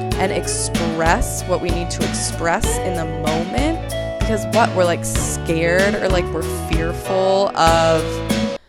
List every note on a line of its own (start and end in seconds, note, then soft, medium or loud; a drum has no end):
0.00 0.13 A2 loud
0.00 0.11 A3 soft
0.00 0.12 C#4 soft
0.00 0.11 E4 medium
0.00 0.13 F#4 medium
0.11 0.87 A1 medium
0.11 0.73 A2 medium
0.11 0.74 D3 medium
0.11 0.74 A3 medium
0.11 0.75 D4 medium
0.11 0.75 F#4 medium
0.11 0.44 G#4 medium
0.11 kick loud
0.11 shaker medium
0.27 shaker soft
0.43 0.73 A4 medium
0.43 shaker medium
0.74 1.37 A2 medium
0.74 1.37 D3 medium
0.74 1.38 A3 medium
0.74 1.38 D4 medium
0.74 1.38 F#4 medium
0.74 1.66 D5 medium
0.74 snare loud
0.74 open hi-hat soft
0.74 shaker medium
0.91 shaker soft
1.06 1.56 A1 medium
1.06 kick medium
1.06 snare soft
1.06 shaker medium
1.23 shaker soft
1.37 1.69 D3 medium
1.37 1.70 A3 medium
1.37 1.69 D4 medium
1.37 1.68 F#4 medium
1.37 open hi-hat soft
1.37 shaker medium
1.69 2.44 A1 medium
1.69 2.00 A3 soft
1.69 2.00 D4 medium
1.69 2.00 F#4 medium
1.69 kick medium
1.69 shaker medium
2.00 2.32 A2 medium
2.00 2.32 D3 medium
2.00 2.32 A3 medium
2.00 2.32 D4 loud
2.00 2.30 F#4 loud
2.00 snare medium
2.00 open hi-hat soft
2.00 shaker medium
2.32 2.63 A3 soft
2.32 2.63 D4 medium
2.32 2.63 F#4 medium
2.32 shaker medium
2.63 3.39 G1 medium
2.63 3.26 G3 medium
2.63 3.26 B3 medium
2.63 3.27 D4 medium
2.63 3.27 F#4 medium
2.63 3.26 B4 medium
2.63 kick loud
2.63 open hi-hat soft
2.63 shaker medium
2.79 shaker soft
2.95 shaker medium
3.26 3.58 G3 medium
3.26 3.58 B3 medium
3.26 3.59 D4 medium
3.26 3.58 F#4 medium
3.26 3.79 F#5 loud
3.26 snare loud
3.26 open hi-hat medium
3.26 shaker medium
3.42 shaker soft
3.58 4.08 A1 medium
3.58 4.22 A2 soft
3.58 4.22 E3 medium
3.58 4.21 A3 medium
3.58 4.21 C#4 medium
3.58 4.19 E4 medium
3.58 kick medium
3.58 shaker medium
3.74 shaker soft
3.83 3.89 D5 medium
3.90 4.20 E5 loud
3.90 open hi-hat medium
3.90 shaker medium
4.21 5.17 A2 loud
4.21 4.52 A3 soft
4.21 4.52 C#4 medium
4.21 4.52 E4 medium
4.21 4.54 E5 medium
4.21 kick medium
4.21 shaker medium
4.53 4.84 A2 medium
4.53 4.84 E3 medium
4.53 4.84 A3 medium
4.53 4.83 C#4 medium
4.53 4.82 E4 medium
4.53 5.18 C#5 medium
4.53 snare loud
4.53 open hi-hat soft
4.53 shaker medium
4.83 5.15 A3 soft
4.83 5.16 C#4 soft
4.83 5.15 E4 soft
4.83 shaker medium
5.15 5.90 D2 medium
5.15 5.77 D3 medium
5.15 5.78 A3 medium
5.15 5.79 D4 medium
5.15 5.79 F#4 medium
5.15 5.60 A4 medium
5.15 kick loud
5.15 open hi-hat soft
5.15 shaker medium
5.31 shaker soft
5.47 shaker medium
5.66 6.12 A4 medium
5.78 6.41 D3 medium
5.78 6.41 A3 medium
5.78 6.41 D4 medium
5.78 6.42 F#4 medium
5.78 snare loud
5.78 open hi-hat medium
5.78 shaker medium
5.95 shaker soft
6.10 6.35 D2 medium
6.10 6.60 F#4 medium
6.10 kick medium
6.10 snare soft
6.10 shaker medium
6.26 shaker soft
6.40 6.65 E2 medium
6.40 6.72 E3 medium
6.40 6.72 G#3 medium
6.40 6.72 B3 medium
6.40 6.71 F#4 medium
6.40 open hi-hat medium
6.40 shaker medium
6.58 6.75 E4 medium
6.58 shaker soft
6.72 6.97 B1 medium
6.72 7.04 E3 soft
6.72 7.03 G#3 medium
6.72 7.04 B3 medium
6.72 7.04 F#4 medium
6.72 7.32 G#4 medium
6.72 kick medium
6.72 shaker medium
6.89 shaker soft
7.04 7.35 E2 medium
7.04 7.35 B2 medium
7.04 7.36 E3 medium
7.04 7.35 G#3 medium
7.04 7.34 B3 medium
7.04 7.33 F#4 medium
7.34 7.65 E3 soft
7.34 7.66 G#3 soft
7.34 7.65 B3 soft
7.34 7.66 F#4 soft
7.66 8.42 A1 medium
7.66 8.29 A2 medium
7.66 8.28 E3 medium
7.66 8.28 B3 medium
7.66 8.29 C#4 medium
7.66 8.29 E4 medium
7.66 8.26 B4 loud
7.66 kick loud
7.66 crash loud
7.66 crash medium
7.66 shaker medium
7.98 shaker medium
8.29 8.56 E3 medium
8.29 8.56 B3 medium
8.29 8.56 C#4 medium
8.29 8.56 E4 medium
8.29 8.56 C#5 loud
8.29 snare loud
8.29 crash medium
8.29 shaker loud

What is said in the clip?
and express what we need to express in the moment because what? We're like scared or like we're fearful of